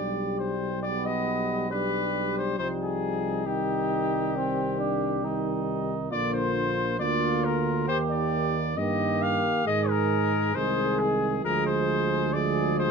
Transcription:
0.00 2.55 B1 soft
0.00 1.66 G3 soft
0.00 1.67 G3 soft
0.00 0.52 D4 soft
0.00 0.39 D5 soft
0.39 0.82 C5 soft
0.83 1.72 B3 soft
0.83 1.07 D5 medium
1.05 1.71 D#5 medium
1.70 2.60 G3 soft
1.70 2.57 G3 soft
1.70 2.59 D4 soft
1.70 2.36 B4 medium
2.38 2.58 C5 medium
2.58 6.08 C2 soft
2.58 3.48 F3 soft
2.58 3.45 G3 soft
2.58 3.45 D#4 soft
2.58 2.68 C5 medium
2.80 3.48 G#4 medium
3.46 5.22 D#3 soft
3.46 5.20 G3 soft
3.46 4.38 D#4 soft
3.46 5.67 G4 medium
4.36 4.79 C4 medium
4.79 5.26 D4 medium
5.22 6.09 D#3 soft
5.22 5.94 G3 soft
5.22 6.11 D#4 soft
6.11 7.02 A#1 medium
6.11 6.83 D3 soft
6.11 6.95 A#3 soft
6.11 6.95 F4 medium
6.11 6.32 D5 medium
6.34 6.98 C5 medium
6.99 7.90 D2 medium
6.99 7.90 D3 soft
6.99 7.85 A#3 soft
6.99 7.90 F4 medium
6.99 7.46 D5 medium
7.44 7.87 A#4 medium
7.88 8.80 D#2 medium
7.88 8.77 D#3 medium
7.88 8.75 A#3 medium
7.88 8.60 G4 medium
7.88 7.98 C5 medium
8.11 8.79 D5 medium
8.77 9.50 G2 soft
8.77 9.65 D#3 medium
8.77 9.67 A#3 soft
8.77 9.68 G4 medium
8.77 9.24 D#5 medium
9.22 9.66 F5 medium
9.65 10.57 G#2 medium
9.65 10.53 D#3 medium
9.65 10.55 G#3 medium
9.65 10.55 G#4 medium
9.65 9.90 D#5 medium
9.89 10.57 A#4 medium
10.55 11.44 C2 medium
10.55 11.46 D#3 soft
10.55 11.43 G#3 medium
10.55 11.43 G#4 medium
10.55 11.01 C5 medium
11.00 11.44 G#4 medium
11.44 12.90 D2 medium
11.44 12.33 F3 medium
11.44 12.31 G#3 medium
11.44 12.32 G#4 medium
11.44 11.66 A#4 medium
11.67 12.35 C5 medium
12.33 12.90 F3 medium
12.33 12.90 G#3 soft
12.33 12.90 G#4 medium
12.33 12.78 D5 medium
12.80 12.90 C5 medium

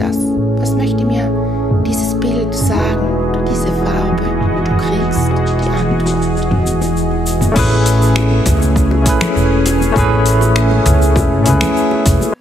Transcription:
0.00 0.33 A1 medium
0.00 2.71 A3 medium
0.00 2.72 A3 medium
0.00 2.72 C#4 medium
0.00 2.72 E4 medium
0.00 2.72 G#4 medium
0.00 2.73 G#4 medium
0.00 2.74 B4 medium
0.06 shaker medium
0.22 shaker soft
0.36 2.73 A1 medium
0.36 shaker soft
0.67 shaker medium
0.82 shaker soft
0.96 shaker soft
1.27 shaker medium
1.42 shaker soft
1.57 shaker soft
1.71 mid tom medium
1.87 shaker medium
2.02 shaker soft
2.17 shaker soft
2.46 shaker medium
2.61 mid tom medium
2.61 shaker soft
2.72 5.13 E1 medium
2.72 7.52 E3 medium
2.72 7.50 G#3 medium
2.72 7.51 D#4 medium
2.72 7.52 E4 medium
2.72 7.52 F#4 medium
2.72 7.52 D#5 medium
2.76 7.53 F#4 medium
2.76 7.52 G#4 medium
2.76 7.54 B4 medium
2.76 shaker soft
3.06 high bongo medium
3.06 shaker medium
3.22 shaker soft
3.35 high bongo soft
3.35 shaker soft
3.50 high conga medium
3.67 shaker medium
3.81 high bongo medium
3.81 shaker soft
3.97 shaker soft
4.12 high bongo soft
4.12 low conga medium
4.26 high conga medium
4.26 shaker medium
4.41 mid tom soft
4.41 shaker soft
4.56 high bongo medium
4.56 shaker soft
4.71 mid tom soft
4.85 high bongo soft
4.85 shaker medium
5.01 high conga medium
5.01 shaker soft
5.16 7.53 E1 medium
5.16 shaker soft
5.31 high bongo medium
5.47 shaker medium
5.61 high bongo soft
5.61 shaker soft
5.77 shaker soft
5.91 high conga medium
6.06 high bongo medium
6.06 shaker medium
6.22 shaker soft
6.35 high bongo soft
6.35 shaker soft
6.51 mid tom medium
6.51 low conga medium
6.66 high conga medium
6.66 shaker medium
6.81 high bongo medium
6.81 shaker soft
6.97 shaker soft
7.11 high bongo soft
7.27 shaker medium
7.41 mid tom medium
7.41 high conga medium
7.41 shaker soft
7.52 9.00 A3 loud
7.52 9.01 C#4 medium
7.52 9.02 E4 medium
7.56 8.38 A1 loud
7.56 12.32 A3 medium
7.56 12.32 C#4 medium
7.56 12.32 G#4 medium
7.56 9.03 G#4 medium
7.56 9.04 B4 loud
7.56 kick loud
7.56 mid tom medium
7.56 crash loud
7.56 shaker soft
7.72 high bongo soft
7.86 open hi-hat medium
7.86 shaker medium
8.02 shaker soft
8.16 finger snap medium
8.16 high bongo medium
8.16 shaker soft
8.31 high conga medium
8.46 9.06 C#2 loud
8.46 kick medium
8.46 mid tom medium
8.46 open hi-hat medium
8.46 high bongo medium
8.46 shaker medium
8.62 shaker soft
8.76 kick loud
8.76 shaker soft
8.91 high bongo medium
9.02 9.16 A1 medium
9.02 9.90 A3 medium
9.02 9.91 C#4 medium
9.02 9.92 E4 medium
9.02 kick loud
9.02 open hi-hat medium
9.02 high conga medium
9.07 9.93 G#4 medium
9.07 9.94 B4 medium
9.07 shaker medium
9.21 finger snap medium
9.21 high bongo medium
9.21 low conga medium
9.21 shaker soft
9.36 9.88 E1 medium
9.36 shaker soft
9.66 open hi-hat medium
9.66 high bongo medium
9.66 shaker medium
9.81 high conga medium
9.81 shaker soft
9.92 10.78 A1 loud
9.92 11.40 A3 loud
9.92 11.41 C#4 medium
9.92 11.42 E4 medium
9.92 kick loud
9.92 mid tom medium
9.96 11.43 G#4 loud
9.96 11.44 B4 loud
9.96 high bongo medium
9.96 shaker soft
10.26 open hi-hat medium
10.26 shaker medium
10.41 high bongo medium
10.41 shaker soft
10.56 finger snap medium
10.56 shaker soft
10.71 high bongo medium
10.71 high conga loud
10.86 11.17 C#2 loud
10.86 mid tom medium
10.86 open hi-hat medium
10.86 shaker medium
11.02 shaker soft
11.16 11.46 E1 medium
11.16 kick loud
11.16 high bongo medium
11.16 shaker soft
11.42 11.56 C#2 medium
11.42 12.31 A3 medium
11.42 12.31 C#4 medium
11.42 12.32 E4 medium
11.42 mid tom medium
11.42 open hi-hat medium
11.42 high bongo medium
11.42 high conga medium
11.47 12.33 G#4 medium
11.47 12.34 B4 medium
11.47 shaker medium
11.61 finger snap medium
11.61 low conga medium
11.61 shaker soft
11.77 shaker soft
11.91 high bongo medium
12.06 12.16 E1 loud
12.06 kick loud
12.06 open hi-hat medium
12.06 shaker medium
12.21 high bongo medium
12.21 high conga medium
12.21 shaker soft

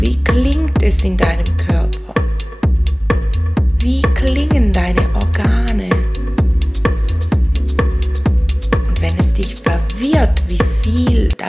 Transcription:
0.00 0.73 C#2 loud
0.05 closed hi-hat medium
0.29 kick loud
0.29 cross-stick medium
0.52 closed hi-hat medium
0.76 1.08 C#2 loud
0.76 kick loud
0.99 closed hi-hat medium
1.12 1.43 G#1 medium
1.23 kick loud
1.23 cross-stick medium
1.46 1.66 E2 medium
1.46 closed hi-hat medium
1.59 closed hi-hat soft
1.69 kick loud
1.93 closed hi-hat medium
2.16 kick loud
2.16 cross-stick medium
2.40 closed hi-hat medium
2.63 2.96 C#2 loud
2.63 kick loud
2.87 closed hi-hat medium
3.00 3.30 G#1 medium
3.10 kick loud
3.10 cross-stick medium
3.33 3.53 E2 medium
3.33 closed hi-hat medium
3.57 4.48 C#2 medium
3.57 kick loud
3.80 closed hi-hat medium
4.04 kick loud
4.04 cross-stick medium
4.27 closed hi-hat medium
4.51 4.83 C#2 loud
4.51 kick loud
4.74 closed hi-hat medium
4.87 5.18 G#1 medium
4.98 kick loud
4.98 cross-stick medium
5.21 5.41 E2 loud
5.21 closed hi-hat medium
5.34 closed hi-hat soft
5.44 kick loud
5.68 5.78 G#1 medium
5.68 closed hi-hat medium
5.91 kick loud
5.91 cross-stick medium
6.15 6.34 G#1 medium
6.15 closed hi-hat medium
6.38 6.71 C#2 loud
6.38 kick loud
6.38 shaker soft
6.62 closed hi-hat medium
6.75 7.05 G#1 medium
6.75 shaker medium
6.85 kick loud
6.85 cross-stick medium
6.85 shaker soft
7.08 7.28 E2 medium
7.08 closed hi-hat medium
7.22 shaker soft
7.32 8.23 C#2 medium
7.32 kick loud
7.32 shaker soft
7.55 closed hi-hat medium
7.68 shaker medium
7.79 kick loud
7.79 cross-stick medium
7.79 shaker soft
8.02 closed hi-hat medium
8.15 shaker medium
8.26 8.58 C#2 loud
8.26 kick loud
8.26 shaker soft
8.49 closed hi-hat medium
8.62 8.93 G#1 medium
8.62 shaker medium
8.73 kick loud
8.73 cross-stick medium
8.73 shaker soft
8.96 9.15 E2 loud
8.96 closed hi-hat medium
9.09 closed hi-hat soft
9.09 shaker medium
9.19 kick loud
9.19 shaker soft
9.43 closed hi-hat medium
9.56 shaker medium
9.66 kick loud
9.66 cross-stick medium
9.66 shaker soft
9.90 closed hi-hat medium
10.03 shaker medium
10.13 10.46 C#2 loud
10.13 kick loud
10.13 shaker soft
10.37 closed hi-hat medium
10.50 10.80 G#1 medium
10.50 shaker medium
10.60 kick loud
10.60 cross-stick medium
10.60 shaker soft
10.84 11.03 E2 loud
10.84 closed hi-hat medium
10.97 shaker medium
11.07 11.33 C#2 medium
11.07 kick loud
11.07 shaker soft

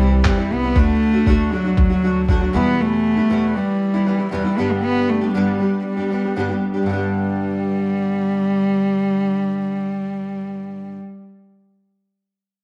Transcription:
0.00 0.21 C2 loud
0.00 0.24 E3 soft
0.00 0.24 G3 soft
0.00 0.26 G3 medium
0.00 0.24 C4 medium
0.00 0.25 E4 medium
0.25 0.49 E2 medium
0.25 0.37 C3 medium
0.25 0.38 E3 medium
0.25 0.38 G3 medium
0.25 0.54 G3 medium
0.25 0.37 C4 medium
0.25 0.36 E4 medium
0.25 kick loud
0.25 clap loud
0.37 0.63 G3 soft
0.37 0.62 C4 soft
0.37 0.61 E4 soft
0.50 0.74 C2 medium
0.50 0.79 B3 medium
0.63 0.75 G3 soft
0.63 0.76 C4 soft
0.63 0.76 E4 soft
0.75 1.23 D2 medium
0.75 1.14 D3 medium
0.75 1.14 A3 medium
0.75 1.54 A3 medium
0.75 1.13 D4 medium
0.75 1.12 F#4 medium
0.75 kick medium
1.13 1.26 A3 soft
1.13 1.26 D4 soft
1.13 1.26 F#4 soft
1.26 1.74 D2 medium
1.26 1.50 D3 medium
1.26 1.51 A3 medium
1.26 1.51 D4 medium
1.26 1.52 F#4 medium
1.26 kick medium
1.52 1.65 D3 soft
1.52 2.29 F#3 medium
1.52 1.65 A3 soft
1.52 1.64 D4 soft
1.52 1.63 F#4 soft
1.65 1.90 A3 soft
1.65 1.90 D4 soft
1.65 1.88 F#4 soft
1.77 2.50 D2 loud
1.77 kick medium
1.90 2.02 A3 soft
1.90 2.03 D4 soft
1.90 2.03 F#4 soft
2.03 2.27 D3 soft
2.03 2.28 A3 soft
2.03 2.28 D4 medium
2.03 2.28 F#4 medium
2.28 2.41 D3 medium
2.28 2.58 F#3 medium
2.28 2.41 A3 medium
2.28 2.41 D4 medium
2.28 2.39 F#4 medium
2.28 kick medium
2.41 2.53 A3 soft
2.41 2.54 D4 soft
2.41 2.54 F#4 soft
2.53 3.17 E2 medium
2.53 2.78 E2 medium
2.53 3.17 B2 medium
2.53 3.17 E3 medium
2.53 3.17 G3 medium
2.53 3.17 B3 medium
2.53 2.82 B3 medium
2.53 3.15 E4 medium
2.81 3.58 A3 medium
3.17 3.29 E3 soft
3.17 3.29 G3 soft
3.17 3.29 B3 soft
3.17 3.30 E4 soft
3.30 3.55 E2 medium
3.30 3.56 B2 medium
3.30 3.54 E3 medium
3.30 3.55 G3 medium
3.30 3.55 B3 medium
3.30 3.56 E4 medium
3.55 3.94 E3 soft
3.55 3.94 G3 soft
3.55 4.32 G3 medium
3.55 3.93 B3 soft
3.55 3.92 E4 soft
3.94 4.05 E3 soft
3.94 4.06 G3 soft
3.94 4.06 B3 soft
3.94 4.07 E4 medium
4.06 4.19 E3 medium
4.06 4.19 G3 soft
4.06 4.18 B3 soft
4.06 4.17 E4 medium
4.18 4.31 E3 soft
4.18 4.31 G3 soft
4.18 4.32 B3 soft
4.18 4.31 E4 soft
4.31 4.44 E2 medium
4.31 4.45 B2 medium
4.31 4.45 E3 medium
4.31 4.44 G3 medium
4.31 4.60 G3 medium
4.31 4.44 B3 medium
4.31 4.43 E4 medium
4.44 4.58 E3 soft
4.44 4.57 G3 soft
4.44 4.57 B3 soft
4.44 4.57 E4 soft
4.58 5.21 G2 medium
4.58 5.34 D3 medium
4.58 5.22 G3 medium
4.58 4.73 B3 medium
4.58 5.22 B3 medium
4.58 5.21 D4 medium
4.58 5.21 G4 medium
4.72 4.85 G3 medium
4.84 5.11 B3 medium
5.09 5.35 A3 medium
5.21 5.33 G3 soft
5.21 5.34 B3 soft
5.21 5.34 D4 soft
5.21 5.34 G4 soft
5.34 5.60 G2 medium
5.34 5.60 D3 medium
5.34 5.58 G3 medium
5.34 5.82 G3 medium
5.34 5.58 B3 medium
5.34 5.59 D4 medium
5.34 5.59 G4 medium
5.59 5.97 G3 soft
5.59 5.97 B3 soft
5.59 5.97 D4 soft
5.59 5.96 G4 soft
5.87 6.58 G3 medium
5.97 6.09 G3 soft
5.97 6.10 B3 soft
5.97 6.10 D4 soft
5.97 6.10 G4 soft
6.10 6.23 G3 soft
6.10 6.24 B3 soft
6.10 6.23 D4 soft
6.10 6.22 G4 medium
6.24 6.35 G3 soft
6.24 6.35 B3 soft
6.24 6.36 D4 soft
6.24 6.36 G4 soft
6.36 6.49 G2 medium
6.36 6.49 D3 medium
6.36 6.49 G3 medium
6.36 6.49 B3 medium
6.36 6.48 D4 medium
6.36 6.47 G4 medium
6.49 6.74 G3 soft
6.49 6.74 B3 soft
6.49 6.73 D4 soft
6.49 6.73 G4 soft
6.74 6.88 G3 soft
6.74 6.88 B3 soft
6.74 6.87 D4 soft
6.74 6.87 G4 soft
6.83 10.95 G2 medium
6.83 10.99 D3 medium
6.87 10.96 G3 medium
6.87 11.01 G3 medium
6.87 11.03 B3 medium
6.93 11.05 D4 medium
6.93 11.08 G4 medium

